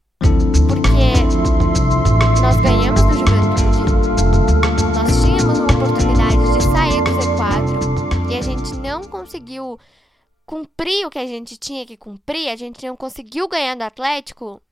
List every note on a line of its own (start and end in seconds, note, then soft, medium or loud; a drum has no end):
0.21 0.45 D2 medium
0.21 1.10 F3 medium
0.21 2.63 F3 medium
0.21 1.10 C4 medium
0.21 1.11 D4 medium
0.21 1.11 E4 medium
0.21 2.63 E5 medium
0.21 2.63 C6 medium
0.21 kick loud
0.21 mid tom medium
0.21 shaker soft
0.26 1.12 A4 medium
0.40 shaker soft
0.54 0.65 D2 medium
0.54 shaker medium
0.69 mid tom medium
0.69 shaker soft
0.84 1.05 A1 medium
0.84 cross-stick medium
0.84 shaker soft
1.00 shaker soft
1.12 1.68 D2 medium
1.12 2.61 F3 medium
1.12 2.62 C4 medium
1.12 2.62 D4 medium
1.12 2.63 E4 medium
1.12 kick loud
1.12 mid tom medium
1.12 shaker medium
1.17 2.64 A4 medium
1.30 shaker soft
1.45 kick medium
1.45 shaker soft
1.60 mid tom medium
1.60 shaker soft
1.75 1.96 C2 medium
1.75 kick medium
1.75 shaker medium
1.91 shaker soft
2.05 2.59 A1 medium
2.05 mid tom medium
2.05 shaker soft
2.21 cross-stick medium
2.21 shaker soft
2.36 shaker medium
2.51 mid tom medium
2.51 shaker soft
2.64 2.87 G1 medium
2.64 3.52 G3 medium
2.64 3.53 A#3 medium
2.64 3.53 D4 medium
2.64 3.54 F4 medium
2.64 5.06 A4 medium
2.64 5.06 F5 medium
2.64 shaker soft
2.69 3.55 A4 loud
2.82 shaker soft
2.96 3.07 G1 medium
2.96 mid tom medium
2.96 shaker medium
3.12 shaker soft
3.27 3.48 G2 loud
3.27 cross-stick medium
3.27 shaker soft
3.42 mid tom medium
3.42 shaker soft
3.55 4.10 G1 medium
3.55 5.04 G3 medium
3.55 5.04 A#3 medium
3.55 5.05 D4 medium
3.55 5.05 F4 medium
3.55 kick loud
3.55 shaker medium
3.60 5.06 A4 medium
3.73 shaker soft
3.87 kick loud
3.87 mid tom medium
3.87 shaker soft
4.03 shaker soft
4.17 4.39 F1 medium
4.17 shaker medium
4.33 mid tom medium
4.33 shaker soft
4.48 5.01 D2 medium
4.48 shaker soft
4.63 cross-stick medium
4.63 shaker soft
4.78 mid tom medium
4.78 shaker medium
4.94 shaker soft
5.06 5.30 A#1 medium
5.06 5.94 A#3 loud
5.06 5.95 C4 medium
5.06 5.96 D4 medium
5.06 5.96 F4 medium
5.06 7.49 A4 medium
5.06 7.49 D5 medium
5.06 7.49 C6 medium
5.06 kick loud
5.06 shaker soft
5.11 5.97 A4 loud
5.24 mid tom medium
5.24 shaker soft
5.39 5.50 A#1 medium
5.39 shaker medium
5.54 shaker soft
5.69 5.90 A#2 loud
5.69 cross-stick medium
5.69 mid tom medium
5.69 shaker soft
5.85 shaker soft
5.97 6.53 A#1 medium
5.97 7.46 A#3 medium
5.97 7.47 C4 medium
5.97 7.47 D4 medium
5.97 7.48 F4 medium
5.97 kick loud
5.97 shaker medium
6.02 7.48 A4 medium
6.15 mid tom medium
6.15 shaker soft
6.30 kick loud
6.30 shaker soft
6.45 shaker soft
6.60 6.81 F1 medium
6.60 kick medium
6.60 mid tom medium
6.60 shaker medium
6.76 shaker soft
6.90 7.44 F2 medium
6.90 shaker soft
7.06 cross-stick medium
7.06 mid tom medium
7.06 shaker soft
7.21 shaker medium
7.37 shaker soft
7.48 7.72 F1 medium
7.48 8.37 G3 medium
7.48 8.37 C4 medium
7.48 8.38 D4 medium
7.48 8.39 F4 medium
7.48 9.91 A4 medium
7.48 9.91 F5 medium
7.48 9.91 D6 medium
7.48 mid tom medium
7.48 shaker soft
7.53 8.39 A4 loud
7.67 shaker soft
7.81 7.92 F1 medium
7.81 shaker medium
7.97 mid tom medium
7.97 shaker soft
8.11 8.33 F2 loud
8.11 cross-stick medium
8.11 shaker soft
8.27 shaker soft
8.39 8.95 F1 medium
8.39 9.28 G3 medium
8.39 9.29 C4 medium
8.39 9.30 D4 medium
8.39 9.30 F4 medium
8.39 kick loud
8.39 mid tom medium
8.39 shaker medium
8.44 9.31 A4 medium
8.57 shaker soft
8.72 kick loud
8.72 shaker soft
8.87 mid tom medium
8.87 shaker soft
9.02 9.23 D2 medium
9.02 shaker medium
9.18 shaker soft
9.31 9.86 C2 medium
9.31 9.89 G3 medium
9.31 9.89 C4 medium
9.31 9.90 D4 medium
9.31 9.90 F4 medium
9.31 9.90 A4 loud
9.31 mid tom medium
9.31 shaker soft
9.48 cross-stick medium
9.48 shaker soft
9.63 shaker medium
9.78 mid tom medium
9.78 shaker soft